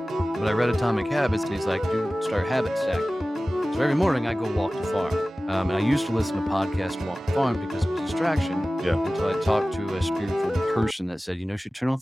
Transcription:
Already playing: C4 D4 E4 G4
0.08 A2 E3 C#4 E4 F#4, bodhran
0.19 E4, bodhran
0.34 A2 E3 C#4 E4 G4, bodhran
0.46 A2 E3 C#4 E4 A4, bodhran
0.62 A2 E3 C#4 E4, bodhran
0.73 G2 E3 B3 E4 G4, bodhran
0.82 E3 B3 E4
0.89 bodhran
0.97 F#4
1.01 E4, bodhran
1.16 G2 E3 B3 E4 F#4, bodhran
1.28 E4, bodhran
1.43 G2 E3 B3 E4, bodhran
1.50 G4
1.55 G2 E3 B3 E4 G4, bodhran
1.71 G2 E3 B3 E4, bodhran
1.78 B4
1.83 A2 E3 C#4 E4 A4, bodhran
1.90 E3 C#4 E4
1.99 bodhran
2.05 G4
2.10 A4, bodhran
2.25 A2 E3 C#4 E4, bodhran
2.34 B4, bodhran
2.39 A4
2.53 A2 E3 C#4 E4 A4, bodhran
2.65 A2 E3 C#4 E4 C#5, bodhran
2.81 A2 E3 C#4 E4, bodhran
2.93 A2 F#3 A3 D4 A4, bodhran
3.00 F#3 A3 D4
3.08 F#4, bodhran
3.20 D4, bodhran
3.35 A2 F#3 A3 D4 E4, bodhran
3.47 F#4, bodhran
3.62 A2 F#3 A3 D4, bodhran
3.74 A2 F#3 A3 D4 E4, bodhran
3.90 A2 F#3 A3 D4, bodhran
4.02 G2 G3 B3 C#4 E4, bodhran
4.10 G3 B3 E4
4.18 D4, bodhran
4.27 E4 F#4, bodhran
4.44 G2 G3 B3 E4 F#4, bodhran
4.56 E4, bodhran
4.69 G2 G3 G4 A4, bodhran
4.73 B3 E4
4.83 G2 G3 B3 E4 A4, bodhran
4.98 G2 G3 B3 E4, bodhran
5.10 A2 E3 C#4 E4 A4, bodhran
5.18 E3 C#4 E4
5.26 bodhran
5.38 D4, bodhran
5.53 A2 E3 C#4 E4, bodhran
5.65 F#4, bodhran
5.80 A2 E3 C#4 D4 E4, bodhran
5.91 A2 E3 C#4 E4, bodhran
6.07 A2 E3 C#4 E4, bodhran
6.19 A2 F#3 D4 E4, bodhran
6.27 F#3 D4 E4
6.35 bodhran
6.46 bodhran
6.62 A2 F#3 D4 E4, bodhran
6.74 bodhran
6.89 A2 F#3 D4 E4, bodhran
7.00 A2 F#3 D4 E4, bodhran
7.15 A2 F#3 D4 E4, bodhran
7.28 A2 F#3 A3 D4 A4, bodhran
7.34 F#3 A3 D4
7.43 F#4, bodhran
7.54 D4, bodhran
7.70 A2 F#3 A3 D4 E4, bodhran
7.82 F#4, bodhran
7.97 A2 F#3 A3 D4, bodhran
8.09 A2 F#3 A3 D4 E4, bodhran
8.24 A2 F#3 A3 D4, bodhran
8.36 A2 E3 C#4 E4, bodhran
8.44 E3 C#4 E4
8.53 D4, bodhran
8.64 E4, bodhran
8.78 A2 E3 C#4 E4 F#4, bodhran
8.90 E4, bodhran
9.05 A2 E3 C#4 E4 G4, bodhran
9.17 A2 E3 C#4 E4 A4, bodhran
9.32 A2 E3 C#4 E4, bodhran
9.45 G2 E3 B3 E4 G4, bodhran
9.52 E3 B3 E4
9.61 bodhran
9.68 F#4
9.73 E4, bodhran
9.88 G2 E3 B3 E4 F#4, bodhran
10.00 E4, bodhran
10.15 G2 E3 B3 E4, bodhran
10.22 G4
10.27 G2 E3 B3 E4 G4, bodhran
10.42 G2 E3 B3 E4, bodhran
10.50 B4
10.54 A2 E3 C#4 E4 A4, bodhran
10.62 E3 C#4 E4
10.70 bodhran
10.77 G4
10.82 A4, bodhran

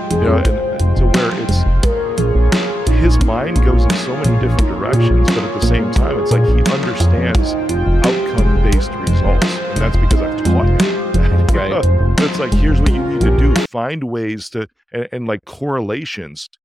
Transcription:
Already playing: G#3 F4 C5 G5
0.10 F1 F3 G#4, closed hi-hat
0.28 F2
0.38 C#5
0.45 F4 C5, kick, closed hi-hat
0.80 F1, closed hi-hat
0.97 F1
1.14 C4, snare, closed hi-hat
1.31 snare
1.49 F1 G#3, closed hi-hat
1.66 F1
1.83 G#3 A#3 G#4 A#4 C#5, kick, closed hi-hat
2.17 A#1 F3 G#4, closed hi-hat
2.35 A#1
2.52 F4, snare, closed hi-hat
2.86 A#1 D#4, closed hi-hat
3.04 A#1
3.21 C#4 F4, kick, closed hi-hat
3.56 A#1 A#3, closed hi-hat
3.73 A#1
3.90 G#3 D#4, snare, closed hi-hat
4.24 A#1 F3, closed hi-hat
4.41 A#1
4.59 D#4 F4, kick, closed hi-hat
4.87 G4
4.93 A#2 F4, closed hi-hat
5.10 A#1
5.28 C#4, snare, closed hi-hat
5.62 A#1 A#3 F4, closed hi-hat
5.79 A#2
5.96 G#3 G#4, kick, closed hi-hat
6.31 A#2 A#4, closed hi-hat
6.48 A#1
6.66 G#3, snare, closed hi-hat
6.83 snare
7.00 F2 F4, closed hi-hat
7.17 F2
7.34 G#3 D#4 F4 C5 G5, kick, closed hi-hat
7.69 F1 F4, closed hi-hat
7.87 F1
8.03 C4 G4, snare, closed hi-hat
8.38 F1 G#3 G#4, closed hi-hat
8.55 F1
8.72 G3 C5, kick, closed hi-hat
9.07 F1 F3, closed hi-hat
9.24 F1
9.42 F4 A#4, snare, closed hi-hat
9.76 F1, closed hi-hat
9.93 F1
10.11 C4 D#4, kick, closed hi-hat
10.45 F2 G#3 F4, closed hi-hat
10.62 F1
10.80 G3 G4, snare, closed hi-hat
11.14 F1 F3 G#4, closed hi-hat
11.31 F2
11.48 F4 C5, kick, closed hi-hat
11.83 F1, closed hi-hat
12.00 F1
12.18 C4, snare, closed hi-hat
12.35 snare
12.52 F1 G#3, closed hi-hat
12.69 F1
12.86 G#3 C#4 F4 A#4, kick, closed hi-hat
13.21 A#1 F3 G4, closed hi-hat
13.38 A#1
13.56 F4 G#4, snare, closed hi-hat

